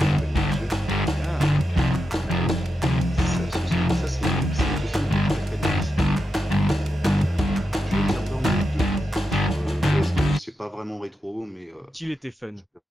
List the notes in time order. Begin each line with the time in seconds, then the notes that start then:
0.00 F1 G2 D3 G3, snare, ride
0.17 D2, ride
0.35 G1 G2 D3 G3, kick, snare, ride
0.52 G1, clap, ride
0.71 G1, snare, clap, ride
0.89 G1 G2 D3 G3, ride
1.07 D2, snare, ride
1.24 ride
1.41 G1 G2 D3 G3, snare, clap, ride
1.59 F2, ride
1.77 F1 F2 C3 F3, kick, snare, ride
1.94 F1, clap, ride
2.11 F1, snare, clap, ride
2.29 F1 F2 C3 F3, ride
2.46 F1, snare, ride
2.65 ride
2.82 D2 F2 C3 F3, snare, clap, ride
3.00 C2, ride
3.18 F1 F2 C3 F3, kick, snare, ride
3.35 F1, clap, ride
3.53 F1, snare, clap, ride
3.71 F1 F2 C3 F3, ride
3.89 C2, snare, ride
4.07 ride
4.23 F1 F2 C3 F3, snare, clap, ride
4.41 D2, ride
4.59 G1 G2 D3 G3, kick, snare, crash
4.76 G1, clap, ride
4.93 G1, snare, clap, ride
5.11 G1 G2 D3 G3, ride
5.28 G1, snare, ride
5.47 ride
5.63 F1 G2 D3 G3, snare, clap, ride
5.82 D2, ride
5.98 G1 G2 D3 G3, kick, snare, ride
6.17 G1, clap, ride
6.34 G1, snare, clap, ride
6.51 G1 G2 D3 G3, ride
6.69 D2, snare, ride
6.86 ride
7.04 G1 G2 D3 G3, snare, clap, ride
7.21 F2, ride
7.38 G1 G2 D3 G3, kick, snare, ride
7.56 G1, clap, ride
7.73 G1, snare, clap, ride
7.91 G1 G2 D3 G3, ride
8.08 G1, snare, ride
8.26 ride
8.44 F1 G2 D3 G3, snare, clap, ride
8.61 D2, ride
8.79 G1 G2 D3 G3, kick, snare, ride
8.97 G1, ride
9.13 G1, snare, clap, ride
9.31 G1 G2 D3 G3, ride
9.47 D2, snare
9.67 snare
9.82 G1 G2 D3 G3, snare, clap
10.00 F2, snare
10.17 G1 G2 D3 G3, kick, snare, crash
10.36 ride